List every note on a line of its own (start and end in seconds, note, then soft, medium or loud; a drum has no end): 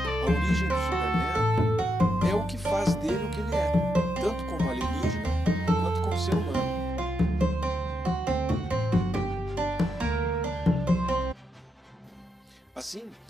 0.00 0.23 C2 loud
0.05 0.26 A4 medium
0.05 0.27 D5 medium
0.05 high conga soft
0.27 1.29 D2 loud
0.27 0.69 F4 medium
0.27 0.73 C5 medium
0.27 high conga medium
0.49 high conga medium
0.70 0.91 C4 medium
0.70 2.01 A4 loud
0.70 high conga soft
0.92 1.34 F#4 medium
0.92 high conga soft
1.14 high conga medium
1.35 1.76 A1 medium
1.35 1.77 A4 medium
1.57 high conga soft
1.57 low conga medium
1.79 1.99 A1 medium
1.79 1.99 F#4 medium
1.79 high conga soft
2.00 3.02 G1 loud
2.00 2.21 C5 medium
2.00 high conga medium
2.21 2.42 D4 medium
2.21 high conga medium
2.45 high conga soft
2.65 3.07 D4 medium
2.65 high conga soft
2.87 high conga loud
3.08 3.69 D2 medium
3.08 3.50 A#3 medium
3.08 high conga soft
3.30 high conga soft
3.52 3.94 D4 medium
3.52 high conga soft
3.73 4.75 C2 medium
3.73 high conga medium
3.95 4.16 C5 medium
3.95 high conga medium
4.16 4.58 C4 medium
4.16 high conga soft
4.38 high conga soft
4.59 4.80 D#4 medium
4.59 high conga medium
4.81 5.22 D#2 medium
4.81 5.02 C4 loud
5.03 5.24 D#4 medium
5.03 high conga soft
5.03 low conga medium
5.25 5.45 D#2 medium
5.25 5.46 C4 medium
5.25 high conga soft
5.46 6.48 F2 loud
5.46 5.67 D#4 medium
5.46 high conga medium
5.67 6.10 A4 medium
5.67 high conga medium
5.90 high conga soft
6.11 6.53 F4 medium
6.11 high conga soft
6.32 high conga loud
6.54 7.15 C2 loud
6.54 6.96 C4 medium
6.54 high conga soft
6.76 high conga soft
6.98 7.40 F4 medium
6.98 high conga soft
7.19 8.21 D2 loud
7.19 high conga medium
7.41 7.62 C5 medium
7.41 high conga medium
7.63 8.05 C4 medium
7.63 high conga soft
7.85 high conga soft
8.05 8.27 F#4 medium
8.05 high conga medium
8.27 8.68 D2 loud
8.27 8.48 C4 medium
8.49 8.70 F#4 medium
8.49 high conga soft
8.49 low conga medium
8.70 8.91 A1 medium
8.70 8.92 C4 medium
8.70 high conga soft
8.92 9.95 G1 loud
8.92 9.13 F#4 medium
8.92 high conga medium
9.14 9.56 G4 medium
9.14 low conga medium
9.37 high conga soft
9.57 9.99 D4 medium
9.57 high conga soft
9.79 high conga medium
10.00 10.62 D2 medium
10.00 10.42 A#3 loud
10.00 high conga soft
10.23 high conga soft
10.44 10.86 D4 medium
10.44 high conga soft
10.66 11.34 C2 loud
10.66 high conga loud
10.87 11.08 C5 medium
10.87 high conga medium
11.08 11.34 C4 medium
11.08 high conga soft